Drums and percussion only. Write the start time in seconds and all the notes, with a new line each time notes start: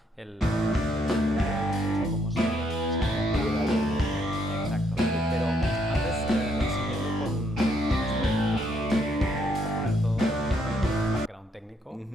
0.42 kick, open hi-hat
0.75 kick, open hi-hat
1.08 snare, open hi-hat
1.40 kick, open hi-hat
1.73 open hi-hat
2.05 open hi-hat
2.37 snare, open hi-hat
2.70 open hi-hat
3.02 kick, open hi-hat
3.34 kick, open hi-hat
3.67 snare, open hi-hat
4.00 kick, open hi-hat
4.33 open hi-hat
4.65 open hi-hat
4.97 snare, open hi-hat
5.30 open hi-hat
5.63 kick, open hi-hat
5.95 kick, open hi-hat
6.28 snare, open hi-hat
6.61 kick, open hi-hat
6.93 open hi-hat
7.26 open hi-hat
7.58 snare, open hi-hat
7.91 kick, open hi-hat
8.10 snare
8.24 kick, open hi-hat
8.57 open hi-hat
8.90 snare, open hi-hat
9.21 kick, open hi-hat
9.55 open hi-hat
9.87 open hi-hat
10.19 snare, open hi-hat
10.51 kick, open hi-hat
10.69 snare
10.83 kick, open hi-hat
11.16 open hi-hat